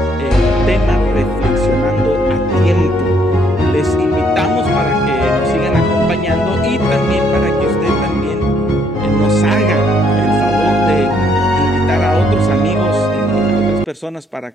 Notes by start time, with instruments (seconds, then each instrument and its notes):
Already playing: harp D#3 G3, trumpet A#4, violin section C#5, flute C#5, clarinet C#5
0.02 violin section G4
0.29 double bass section G#1, cello section G#2, trombone section G#2 G#3, harp G#2, french horn section C4 F4, viola section C4 F4, trumpet C5, flute D#5, clarinet D#5, violin section G#5, concert bass drum, crash
0.34 violin section D#5
0.46 harp C4
0.58 double bass section G#1, cello section G#2, viola section C4 F4, harp G#4, violin section G#5
0.74 harp F5
0.86 double bass section G#1, cello section G#2, viola section C4 F4, trumpet F#4, flute A#4, clarinet A#4, violin section A#4 G#5, harp G#5
1.02 flute C5, harp F5
1.06 trumpet G#4, clarinet C5, violin section C5
1.14 double bass section G#1, cello section G#2, viola section C4 F4, harp C5, violin section G#5
1.24 trumpet F#4, flute A#4, clarinet A#4, violin section A#4
1.29 harp G#4
1.41 double bass section G#1, trombone section G#2 G#3, cello section G#2, harp G#2, viola section C4 F4, french horn section C4 F4, trumpet G#4, violin section C5 G#5, flute C5, clarinet C5
1.56 harp C4
1.70 double bass section G#1, cello section G#2, viola section C4 F4, harp G#4, violin section G#5
1.84 harp F5
1.97 double bass section G#1, trombone section G#2 G#3, cello section G#2, french horn section C4 F4, viola section C4 F4, trumpet G#4, flute C5, violin section C5 G#5, clarinet C5, harp G#5
2.11 harp F5
2.24 double bass section G#1, cello section G#2, viola section C4 F4, harp C5, violin section G#5
2.38 harp G#4
2.50 double bass section F#1, cello section F#2, harp F#2, trombone section A#2 F#3, french horn section C#4 F#4, viola section C#4 F#4, trumpet F#4, violin section A#4 A#5, flute A#4, clarinet A#4
2.64 harp C#4
2.77 double bass section F#1, cello section F#2, viola section C#4 F#4, harp A#4, violin section A#5
2.92 harp F#5
3.04 double bass section F#1, cello section F#2, viola section C#4 F#4, harp A#5, violin section A#5
3.18 harp F#5
3.31 double bass section F#1, cello section F#2, viola section C#4 F#4, trumpet F4, flute G#4, clarinet G#4, violin section G#4 A#5, harp C#5
3.45 harp A#4
3.57 double bass section D#2, cello section D#2, trombone section A#2 F#3, harp D#3, french horn section A#3 D#4, trumpet D#4, viola section D#4 F#4, clarinet F#4, violin section F#4 A#5, flute F#4
3.73 harp D#4
3.85 cello section D#2, double bass section D#2, viola section D#4 F#4, harp A#4, violin section A#5
3.99 harp F#5
4.11 double bass section D#2, cello section D#2, trombone section A#2 F#3, french horn section A#3 D#4, viola section D#4 F#4, trumpet D#5, violin section F#5 A#5, clarinet F#5, flute F#5, harp A#5
4.26 harp F#5
4.39 cello section D#2, double bass section D#2, viola section D#4 F#4, harp D#5, violin section A#5
4.53 harp A#4
4.65 cello section C#2, double bass section C#2, trombone section C#3 F3, harp C#3, viola section G#3 F4, french horn section G#3 G#4, trumpet F5, violin section G#5 C#6, clarinet G#5, flute G#5
4.80 harp G#3
4.93 cello section C#2, double bass section C#2, viola section G#3 F4, harp C#5, violin section C#6
5.07 harp F5
5.19 double bass section C#2, cello section C#2, viola section G#3 F4, trumpet C5, violin section D#5 C#6, clarinet D#5, flute D#5, harp C#6
5.33 harp F5
5.37 trumpet C#5, violin section F5, clarinet F5, flute F5
5.46 cello section C#2, double bass section C#2, viola section G#3 F4, harp G#4, violin section C#6
5.55 trumpet C5, violin section D#5, clarinet D#5, flute D#5
5.60 harp C#5
5.73 double bass section E1, cello section E2, trombone section B2 E3, harp E3, viola section G#3 E4, french horn section G#3 G#4, trumpet B4, violin section E5 B5, flute E5, clarinet E5
5.87 harp E4
6.00 double bass section E1, cello section E2, viola section G#3 E4, harp G#4, violin section B5
6.14 harp B5
6.27 double bass section E1, cello section E2, trombone section B2 E3, french horn section G#3 G#4, viola section G#3 E4, trumpet B4, flute E5, clarinet E5, violin section E5 B5, harp G#5
6.40 harp B5
6.54 double bass section E1, cello section E2, trombone section A#2, viola section G#3 E4, harp E5, violin section B5
6.67 harp G#4
6.79 cello section C#2, double bass section C#2, trombone section G#2 F3, harp C#3, french horn section G#3 G#4, viola section G#3 F4, trumpet G#4, flute C#5, violin section C#5 C#6, clarinet C#5
6.94 harp G#3
7.07 cello section C#2, double bass section C#2, viola section G#3 F4, harp C#5, violin section C#6
7.19 harp F5
7.34 cello section C#2, double bass section C#2, viola section G#3 F4, harp C#6, violin section C#6
7.46 harp F5
7.60 cello section C#2, double bass section C#2, viola section G#3 F4, trumpet F#4, harp G#4, violin section A#4 C#6, flute A#4, clarinet A#4
7.72 harp C#5
7.87 cello section C#2, double bass section C#2, trombone section G#2 F3, viola section G#3 F4, french horn section G#3 G#4, harp C#4, trumpet F4, flute G#4, clarinet G#4, violin section G#4 C#6
8.00 harp G#3
8.13 cello section C#2, double bass section C#2, viola section G#3 F4, harp C#5, violin section C#6
8.28 harp F5
8.40 cello section C#2, double bass section C#2, viola section G#3 F4, violin section C#6, harp C#6
8.55 harp F5
8.67 cello section C#2, double bass section C#2, viola section G#3 F4, harp G#4, violin section C#6
8.82 harp C#5
8.94 double bass section G#1, cello section G#2, trombone section G#2 D#3, harp G#2, french horn section G#3 G#4, viola section C4 G#4, trumpet G#4, violin section C5 C6, clarinet C5, flute C5
9.09 harp G#3
9.22 viola section G#3 C5, harp D#5, violin section D#6
9.36 harp G#4
9.49 trombone section G#2 D#3, french horn section G#3 G#4, viola section C4 G#4, trumpet C5, flute D#5, violin section D#5 C6, clarinet D#5, harp D#6
9.63 harp D#5
9.67 trumpet C#5, flute F5, violin section F5, clarinet F5
9.76 viola section G#3 C5, french horn section A#3, harp G#4, violin section D#6
9.85 trumpet D#5, clarinet F#5, flute F#5, violin section F#5
9.90 harp D#5
10.02 harp G#2, trombone section G#2 F3, viola section F3 C5, french horn section C4 G#4, trumpet F5, violin section G#5 G#6, clarinet G#5, flute G#5
10.17 harp C4
10.30 viola section G#3 G#4, harp C5, violin section F6
10.44 harp F5
10.57 viola section F3 C5, harp C6, violin section G#6
10.85 viola section G#3 G#4, harp C5, violin section F6
10.99 harp F4
11.11 double bass section F#1, cello section F#2, harp F#2, trombone section C#3 A#3, viola section A#3 A#4, french horn section C#4 F#4, trumpet F#5, violin section A#5 A#6, clarinet A#5, flute A#5
11.26 harp C#4
11.39 viola section C#4 C#5, violin section F#6
11.53 harp F#5
11.65 viola section A#3 A#4, harp A#5, violin section A#6
11.79 harp F#5
11.91 viola section C#4 C#5, harp C#5, trumpet D#5, violin section F#5 F#6, clarinet F#5, flute F#5
12.08 harp A#4
12.18 double bass section G#1, trombone section G#2 G#3, cello section G#2, harp G#2, french horn section C3 G#4, viola section D#4 G#4, trumpet C#5, violin section F5 C6, clarinet F5, flute F5
12.34 harp C4
12.46 viola section C4 C5, harp G#4, violin section D#6
12.61 harp D#5
12.72 trombone section G#2 G#3, french horn section C4 G#4, viola section D#4 G#4, trumpet C5, violin section D#5 C6, flute D#5, clarinet D#5, harp G#5
12.87 harp D#5
13.00 viola section C4 C5, harp C5, violin section D#6
13.15 harp G#4
13.27 harp G#2, trombone section G#2 G#3, french horn section C#4 F4, viola section F4 G#4, trumpet C#5, violin section F5 F6, clarinet F5, flute F5
13.42 harp C#4
13.55 viola section C#4 F4, harp F4, violin section C#6
13.70 harp C#5